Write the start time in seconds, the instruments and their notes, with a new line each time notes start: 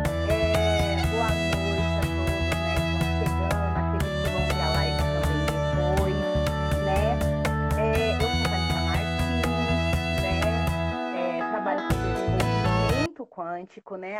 0.05 picked electric bass E2, clean electric guitar E3, violin D5, cajon bass
0.30 clean electric guitar E4, violin E5, cajon bass
0.42 picked electric bass E2
0.54 picked electric bass E2, clean electric guitar G#4, violin F#5, cajon slap
0.79 picked electric bass E2, clean electric guitar E4, cajon bass
0.97 violin F#5
1.03 picked electric bass E2, clean electric guitar B3, violin E5, cajon bass
1.29 picked electric bass E2, clean electric guitar E4, cajon bass
1.53 picked electric bass E2, clean electric guitar G#4, cajon slap
1.78 picked electric bass E2, clean electric guitar E4
2.02 picked electric bass E2, clean electric guitar E3, violin E5, cajon bass
2.27 clean electric guitar E4, cajon bass
2.40 picked electric bass E2
2.51 picked electric bass E2, clean electric guitar G#4, cajon slap
2.76 picked electric bass E2, clean electric guitar E4, cajon bass
3.00 picked electric bass E2, clean electric guitar B3, cajon bass
3.26 picked electric bass E2, clean electric guitar E4, cajon bass
3.51 picked electric bass E2, clean electric guitar G#4, cajon slap
3.75 picked electric bass E2, clean electric guitar E4
4.00 picked electric bass D2, clean electric guitar F#3, violin D5, cajon bass
4.24 clean electric guitar D4, violin E5, cajon bass
4.38 picked electric bass D2
4.49 picked electric bass D2, clean electric guitar A4, violin F#5, cajon slap
4.74 picked electric bass D2, clean electric guitar D4, cajon bass
4.99 picked electric bass D2, clean electric guitar A3, violin D5, cajon bass
5.23 picked electric bass D2, clean electric guitar D4, cajon bass
5.47 picked electric bass D2, clean electric guitar A4, cajon slap
5.72 picked electric bass D2, clean electric guitar D4
5.97 picked electric bass D2, clean electric guitar F#3, violin D5, cajon bass
6.22 clean electric guitar D4, cajon slap
6.35 picked electric bass D2
6.47 picked electric bass D2, clean electric guitar A4, cajon slap
6.71 picked electric bass D2, clean electric guitar D4, cajon bass
6.96 picked electric bass D2, clean electric guitar A3, cajon bass
7.21 picked electric bass D2, clean electric guitar D4, cajon bass
7.45 picked electric bass D2, clean electric guitar A4, cajon slap
7.70 picked electric bass D2, clean electric guitar D4, cajon bass
7.95 picked electric bass E2, clean electric guitar B3, violin E5, cajon bass
8.19 clean electric guitar E4, violin F#5, cajon bass
8.33 picked electric bass E2
8.44 picked electric bass E2, clean electric guitar G#4, cajon slap
8.69 picked electric bass E2, clean electric guitar E4, cajon bass
8.94 picked electric bass E2, clean electric guitar B3, violin E5, cajon bass
9.19 picked electric bass E2, clean electric guitar E4, cajon bass
9.43 picked electric bass E2, clean electric guitar G#4, cajon slap
9.68 picked electric bass E2, clean electric guitar E4
9.93 picked electric bass E2, clean electric guitar B3, cajon bass
10.17 clean electric guitar E4, cajon bass
10.30 picked electric bass E2
10.41 picked electric bass E2, clean electric guitar G#4, cajon slap
10.67 picked electric bass E2, clean electric guitar E4, cajon bass
10.91 clean electric guitar B3
11.16 clean electric guitar E4
11.41 clean electric guitar G#4
11.66 clean electric guitar D4
11.78 clean electric guitar E4
11.89 picked electric bass A1, twelve-string acoustic guitar A3 B3 E4 A4, clean electric guitar B3, reed electric piano E4 A4 B4, cajon bass
12.15 clean electric guitar E4, twelve-string acoustic guitar E4 A4, cajon slap
12.19 twelve-string acoustic guitar B3
12.27 picked electric bass A1
12.39 picked electric bass A1, twelve-string acoustic guitar A3 B3 E4, clean electric guitar B3, violin B4, cajon slap
12.44 twelve-string acoustic guitar A4
12.64 picked electric bass A1, twelve-string acoustic guitar E4 A4, clean electric guitar A4, violin C#5, cajon slap
12.69 twelve-string acoustic guitar B3
12.89 picked electric bass A1, twelve-string acoustic guitar A3 B3 E4, clean electric guitar E4, violin D#5, cajon bass
12.93 twelve-string acoustic guitar A4